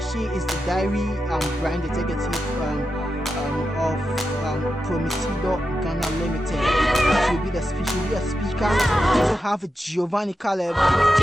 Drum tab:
CP |--x---x-|--x---x-|--x---x-|--x---x-|

CP |--x---x-|